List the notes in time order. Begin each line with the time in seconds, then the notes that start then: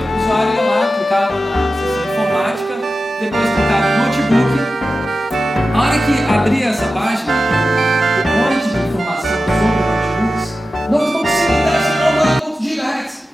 Already playing: E1 E2 E3 A3 C#4 A4
0.07 A4
0.31 D2 D3 A3 C4 F#4
0.56 C5
0.81 D5
1.29 G1 G2 D3 G3 B3 G4
1.54 D2 D3 G3 B3 G4
1.80 B4
2.04 D5
2.30 G1 G2 D3 G3 B3 G4
2.55 G4
2.82 D5 A5
3.31 G1 G2 F3 A#3 D4 G4 D5 F5 A#5
3.54 D2 D3 F3 A#3 D4 A5
3.58 G4
3.82 G5
4.06 F5
4.31 C2 C3 D#3 A#3 C4 G4 A#4 D#5
4.57 D5
4.81 G1 G2 D#3 A#3 C4 G4 C5
5.06 A#4
5.30 D2 D3 A3 C4 F#4 A4 D5
5.54 A1 A2 D3 A3 C4 A4
5.58 F#4
5.81 F#4 A4 C5
6.28 G1 G2 D3 G3 A#3 F4
6.78 D2 D3 G3 A#3 F4 D5
7.04 G5
7.27 D2 D3 A3 C4 F4 A4 C5 F5
7.49 A1 A2 D3 A3 C4 A5
7.53 F4
7.77 G5
8.01 F5
8.25 D#2 D#3 A#3 D4 G4 D5 A5
8.50 G5
8.73 A#1 A#2 D#3 A#3 D4 G4 D5
8.99 F5
9.23 D2 D3 F#3 A3 D4 A4 D5 F#5
9.46 A1 A2 F#3 A3 D4 F#4 A4 D5
10.73 D2 D3 F#3 A3 D4 A4 A5
10.99 D6
11.23 G1 G2 F3 A#3 D4 G4 D5 F5 A#5
11.46 D2 D3 F3 A#3 D4 A5
11.51 G4
11.73 G5
11.98 F5
12.23 C2 C3 D#3 A#3 C4 G4 A#4 D#5 G5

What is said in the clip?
O usuário ia lá, clicava na seção informática, depois clicava em notebook. A hora que abria essa página, com um monte de informação sobre notebooks. Notebook 5 Intel Celeron 2.0 GHz.